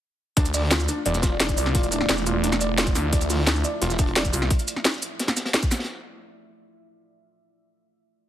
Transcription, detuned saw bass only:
0.37 D2
1.06 E1
1.57 C2
1.75 E1
2.09 E1
2.44 E1
2.95 D2
3.13 D2
3.82 E1
4.33 C2

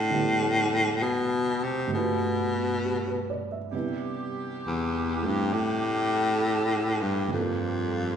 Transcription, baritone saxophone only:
Already playing: A2
1.03 B2
1.63 C3
1.93 B2
4.66 E2
5.26 G2
5.53 A2
7.01 G2
7.32 F2

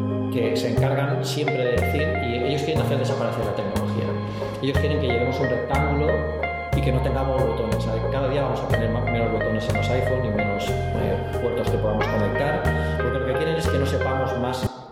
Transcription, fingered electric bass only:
Already playing: G#2
0.77 C3
1.76 F2
2.76 A#2
3.75 G#2
4.75 F2
5.73 D#2
6.73 C#2
7.71 A#1
8.70 G#1
9.69 G1
10.67 F1
11.67 G#1
12.65 D#2
13.64 F2
14.63 G#2

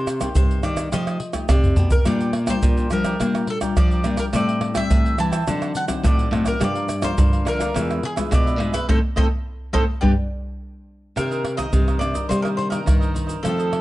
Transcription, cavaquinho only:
2.05 D4 A#4 D5 G5
2.21 A#4 D5 G5
2.33 muted cavaquinho stroke
2.48 A#4 D5 G5
2.77 A#4 D5 G5
3.04 A#4 D5 G5
3.20 D4 A#4 D5 G5
3.34 A#4 D5 G5
3.48 muted cavaquinho stroke
3.61 A#4 D5 G5
3.77 D4 A#4 D5 G5
3.91 A#4 D5 G5
4.04 D4 A#4 D5 G5
4.18 A#4 D5 G5
4.33 A4 C5 E5 G5
4.48 C5 E5 G5
4.61 muted cavaquinho stroke
4.74 C5 E5 G5
5.04 C5 E5 G5
5.31 C5 E5 G5
5.46 D4 C5 D5 F#5
5.61 C5 D5 F#5
5.74 muted cavaquinho stroke
5.88 C5 D5 F#5
6.03 D4 C5 D5 F#5
6.17 C5 D5 F#5
6.31 D4 C5 D5 F#5
6.44 C5 D5 F#5
6.60 G4 A#4 D5 F5
6.75 A#4 D5 F5
6.88 muted cavaquinho stroke
7.02 A#4 D5 F5
7.32 A#4 D5 F5
7.59 A#4 D5 F5
7.75 D4 G#4 B4 E5
7.89 G#4 B4 E5
8.03 muted cavaquinho stroke
8.16 G#4 B4 E5
8.31 D4 G#4 B4 E5
8.46 G#4 B4 E5
8.59 D4 G#4 B4 E5
8.73 G#4 B4 E5
8.89 A4 C5 D#5
9.16 A4 C5 D#5
9.74 A4 C5 D#5
10.03 G4 B4 D5
11.17 D#4 A#4 C5 D#5
11.31 A#4 C5 D#5
11.44 muted cavaquinho stroke
11.57 A#4 C5 D#5
11.72 D#4 A#4 C5 D#5
11.88 A#4 C5 D#5
12.01 muted cavaquinho stroke
12.14 A#4 C5 D#5
12.29 D#4 A#4 C5 D#5
12.43 A#4 C5 D#5
12.70 A#4 C5 D#5
13.00 A#4 C5 D#5
13.14 D#4 A#4 C5 D#5
13.27 A#4 C5 D#5
13.43 F4 A4 C5 D#5
13.58 A4 C5 D#5
13.71 muted cavaquinho stroke

